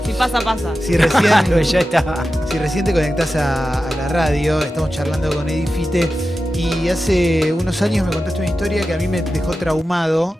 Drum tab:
HH |x-x-x-o-xxx-x-x-|x-x-x-x-xxx-x-x-|x-x-x-o-xxx-x-x-|x-x-x-x-xxx-x-x-|
SH |--x---x---xx--x-|--x---x---xx--x-|--x---x---xx--x-|--x---x---xx--x-|
SD |----oo------o---|----o-o--o--o---|----oo------o---|----o-o--o--o---|
BD |o---------o-----|o-----o---o-----|o---------o-----|o-----o---o-----|

HH |x-x-x-o-xxx-x-x-|x-x-x-x-xxx-x-x-|x-x-x-o-xxxxx-x-|
SH |--x---x---xx--x-|--x---x---xx--x-|--x---x--xxx--x-|
SD |----oo------o---|----o-o--o--o---|----oo---o--o---|
BD |o---------o-----|o-----o---o-----|o-----o---o--o--|